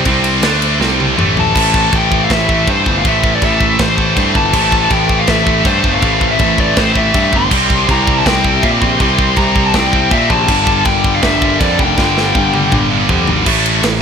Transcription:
Already playing: C5
0.05 C2 C3 G3 C4 D4, kick, ride
0.24 ride
0.41 D2 D3 A3 D4 E4 D5, snare, ride
0.62 ride
0.80 C2 C3 G3 C4 D4 C5, snare
1.00 high tom
1.16 A1 A2 E3 A3 E4 A4, mid tom
1.37 A5, floor tom
1.54 A1 A2 E3 A3 A4 C5, kick, crash, china
1.74 kick
1.93 A1 G5, kick, china
2.10 A2 E3 A3, kick
2.24 F5
2.29 A1 A2 E3 A3 E5, kick, snare, china
2.48 E3 A3, kick
2.52 A2
2.67 G2 A2 E3 C5, kick, china
2.71 A3
2.86 G1, kick
2.98 F5
3.04 A1 A2 E3 A3 E5, kick, china
3.24 kick
3.35 D5
3.42 A1 E5, kick, china
3.60 A2 E3 A3, kick
3.79 A1 A2 E3 A3 C5, kick, snare, china
3.97 A2 E3 A3, kick
4.14 G2 A2 E3 A3, kick, china
4.35 G1 A5, kick
4.52 A1 A2 E3 A3, kick, crash, china
4.72 kick
4.90 A1 G5, kick, china
5.08 A2 E3 A3, kick
5.19 F5
5.27 A1 A2 E3 A3 E5, kick, snare, china
5.45 A2 E3 A3, kick
5.63 G2 A2 E3 A3 C5, kick, china
5.84 G1, kick
5.93 F5
6.01 A1 A2 E3 A3, kick, china
6.21 kick
6.31 E5
6.39 A1, kick, china
6.58 A2 E3 A3 D5, kick
6.75 A1 A2 E3 A3 C5, kick, snare, china
6.94 A2 E3 A3 E5, kick
7.11 G2 A2 E3 A3, kick, china
7.33 G1 C6, kick
7.50 C2 C3 G3 C4 G4 D5 E5, kick, crash, china
7.70 kick
7.89 C2 A#5, kick, china
8.06 C3 G3 C4, kick
8.18 A5
8.25 C2 C3 G3 C4 G5, kick, snare, china
8.43 C3 G3 C4, kick
8.61 A#2 C3 G3 C4 E5, kick, china
8.81 A#1 C6, kick
8.99 C2 C3 G3 C4, kick, china
9.19 kick
9.36 C2 A#5, kick, china
9.55 C3 G3 C4, kick
9.65 A5
9.74 C2 C3 G3 C4 G5, kick, snare, china
9.93 C3 G3 C4, kick
10.11 A#2 C3 G3 E5, kick, china
10.15 C4
10.30 A#1 A5, kick
10.48 G1 G2 D3 G3 D4 A4 A#4, kick, crash, china
10.52 G3
10.67 kick
10.85 G1 G5, kick, china
11.04 G2 D3 G3, kick
11.14 F5
11.23 G1 G2 D3 G3 E5, kick, snare, china
11.41 G2 D3 G3, kick
11.60 F2 G2 D3 G3 D5, kick, china
11.79 F1 G5, kick
11.97 G1 G2 D3, kick, snare
12.01 G3
12.17 snare
12.35 G1, kick
12.53 G2 D3 G3, high tom
12.72 G1 G2 D3 G3, kick, mid tom
12.89 G2 D3 G3
13.07 F2 G2 D3 G3, kick, floor tom
13.28 G#1, floor tom
13.46 A1 A2 E3 A3, kick, crash
13.66 ride
13.83 A1 A2 E3, snare, ride

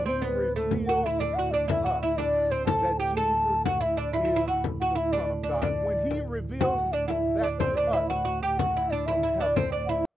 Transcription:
Already playing: D2 A2
0.06 C4 C5
0.22 B3 B4, frame drum
0.55 A3 A4, frame drum
0.71 frame drum
0.87 F#4 F#5, frame drum
1.04 E4 E5
1.20 D4 D5, frame drum
1.34 F#5
1.39 F#4
1.51 D4 D5, frame drum
1.68 E4 E5, frame drum
1.85 F#4 F#5, frame drum
2.02 E4 E5
2.17 D4 D5, frame drum
2.51 C4 C5
2.66 D2 A2 A4 A5, frame drum
2.85 frame drum
2.99 G4 G5
3.17 A4 A5, frame drum
3.50 frame drum
3.65 F#4 F#5, frame drum
3.81 E4 E5, frame drum
3.97 D4 D5
4.13 E4 E5, frame drum
4.25 E4
4.36 E4
4.48 F#4 F#5, frame drum
4.64 frame drum
4.81 F#4 F#5
4.95 E4 E5
5.12 D4 D5, frame drum
5.43 D4 D5, frame drum
5.62 D4 D5, frame drum
5.79 frame drum
6.11 frame drum
6.28 frame drum
6.44 frame drum
6.60 D2 A2 F#4 G5, frame drum
6.64 F#5
6.93 D4 D5
7.07 E4 E5 F#5, frame drum
7.26 frame drum
7.41 D4 D5, frame drum
7.58 C4 C5, frame drum
7.75 D4 D5
7.92 E4 E5
8.09 F#4 F#5, frame drum
8.25 F#4, frame drum
8.42 G4 G5, frame drum
8.58 F#4 F#5, frame drum
8.77 E4
8.90 D4 D5
9.06 E4 E5, frame drum
9.23 E4, frame drum
9.40 D4 D5, frame drum
9.56 C4 C5, frame drum
9.72 D4 D5, frame drum
9.86 E4 E5 F#5, frame drum

